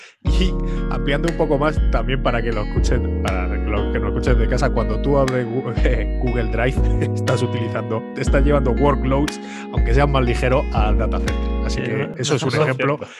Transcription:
0.25 D#1 D#3 F#3 C#4 D#4 F4, kick
0.29 A#4
0.77 A#3
1.27 C#4, finger snap
1.77 D#1 A#3, kick
2.27 B3
2.52 C#4
2.75 D#2 F#3 C#4 D#4 F4, kick
2.79 A4
2.86 A#4
3.27 B1 A#3 C#4 F#4, finger snap
3.75 G#3 B3 D#4 F#4
3.79 A#4
4.27 G#1 G#3, kick
4.77 D#4
5.27 F#4, finger snap
5.77 G#1 D#4, kick
6.27 F#4
6.75 G#2 G#3 B3 D#4 F#4, kick
6.79 B4
7.27 D#4 F#4 B4, finger snap
8.25 A#1 G#3 A#3 C#4 F4, kick
8.29 G#4
8.77 F4
9.27 G#4, finger snap
9.77 A#1 F4, kick
10.27 F#4
10.52 G#4
10.75 A#1 G#3 A#3 C#4 F4, kick
10.79 A#4
11.27 A#1 F4 G#4 C#5, finger snap

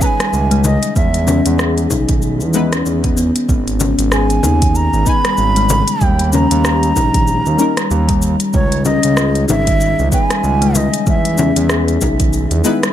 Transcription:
0.00 B3 C#4 B4 A#5, kick, shaker
0.06 G#5
0.19 G3, cross-stick, closed hi-hat, shaker
0.33 C#2, shaker
0.51 G#3, closed hi-hat, shaker
0.64 D#5, frame drum, shaker
0.83 closed hi-hat, shaker
0.96 E2 G#3 E5, kick, shaker
1.14 closed hi-hat, shaker
1.27 C#4, frame drum, shaker
1.46 E2, closed hi-hat, shaker
1.58 G#4, cross-stick, shaker
1.78 closed hi-hat, shaker
1.90 B1 D#4, kick, frame drum, shaker
2.09 D#3, kick, closed hi-hat, shaker
2.22 shaker
2.41 E2, shaker
2.54 G#3 B3 D#4 E4 B4, shaker
2.73 C#4, cross-stick, closed hi-hat, shaker
2.86 E2, shaker
3.04 B3, kick, closed hi-hat, shaker
3.17 B3, shaker
3.36 closed hi-hat, shaker
3.49 G#1 G#3, kick, shaker
3.68 closed hi-hat, shaker
3.80 C#4, frame drum, shaker
3.99 G#1, closed hi-hat, shaker
4.11 G#4 G#5, cross-stick, shaker
4.30 closed hi-hat, shaker
4.43 D#2 D#4, frame drum, shaker
4.62 D#3, kick, closed hi-hat, shaker
4.75 A#5, shaker
4.93 G#1, shaker
5.05 B3 D#4 G#5 B5, kick, shaker
5.25 G3, cross-stick, closed hi-hat, shaker
5.37 G#1, shaker
5.56 G#3, closed hi-hat, shaker
5.69 frame drum, shaker
5.88 closed hi-hat, shaker
6.01 D#2 G3 G5, kick, shaker
6.19 closed hi-hat, shaker
6.33 C#4 A#5, frame drum, shaker
6.51 D#2, closed hi-hat, shaker
6.65 G4, cross-stick, shaker
6.83 closed hi-hat, shaker
6.96 A#1 D#4, kick, frame drum, shaker
7.14 D#3, kick, closed hi-hat, shaker
7.27 shaker
7.46 D#2, shaker
7.57 G3 A#3 C#4 D#4, shaker
7.61 A#4
7.77 G3, cross-stick, closed hi-hat, shaker
7.91 D#2, shaker
8.08 G3, kick, closed hi-hat, shaker
8.22 shaker
8.40 closed hi-hat, shaker
8.53 C#2 G#3 C#5, kick, shaker
8.72 closed hi-hat, shaker
8.85 C#4 D#5, frame drum, shaker
9.03 C#2, closed hi-hat, shaker
9.17 G#4, cross-stick, shaker
9.35 closed hi-hat, shaker
9.48 G#1 D#4 E5, frame drum, shaker
9.67 D#3, kick, closed hi-hat, shaker
9.81 shaker
9.99 C#2, shaker
10.11 B3 C#4 B4 G#5, kick, shaker
10.30 G3, cross-stick, closed hi-hat, shaker
10.44 C#2, shaker
10.62 G#3, closed hi-hat, shaker
10.75 D#5, frame drum, shaker
10.94 closed hi-hat, shaker
11.07 E2 G#3 E5, kick, shaker
11.25 closed hi-hat, shaker
11.38 C#4, frame drum, shaker
11.56 E2, closed hi-hat, shaker
11.69 G#4, cross-stick, shaker
11.88 closed hi-hat, shaker
12.01 B1 D#4, kick, frame drum, shaker
12.19 D#3, kick, closed hi-hat, shaker
12.33 shaker
12.51 E2, closed hi-hat, shaker
12.64 G#3 B3 D#4 E4 B4, shaker
12.83 G3, cross-stick, closed hi-hat, shaker

